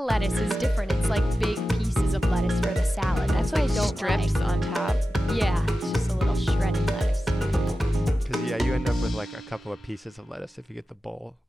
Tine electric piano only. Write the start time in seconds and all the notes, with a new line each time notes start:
0.10 F3 A#3 D#4 G#4
0.90 F3 A#3 D#4 G#4
1.16 F3 A#3 D#4 G#4
1.57 F3 A#3 D#4 G#4
1.96 F3 A#3 D#4 G#4
2.23 F3 A#3 D#4 G#4
3.02 F3 A#3 D#4 G#4
3.29 F3 A#3 D#4 G#4
3.69 F3 A#3 D#4 G#4
4.08 F3 C4 D#4 G#4
4.35 F3 C4 D#4 G#4
5.15 F3 C4 D#4 G#4
5.41 F3 C4 D#4 G#4
5.82 F3 C4 D#4 G#4
6.21 F3 C4 D#4 G#4
6.47 F3 C4 D#4 G#4
7.27 F3 C4 D#4 G#4
7.54 F3 C4 D#4 G#4
7.94 F3 C4 D#4 G#4
8.33 F3 C4 D#4 G#4
8.60 F3 A#3 D4 A#4
8.86 F3 A#3 D4 A#4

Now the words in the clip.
lettuce is different. It's like big pieces of lettuce for the salad. And That's why like I don't strips like. on top. Yeah, it's just Hmm. a little shredded lettuce for the bowls. Because yeah, you end up with like a couple of pieces of lettuce if you get the bowl.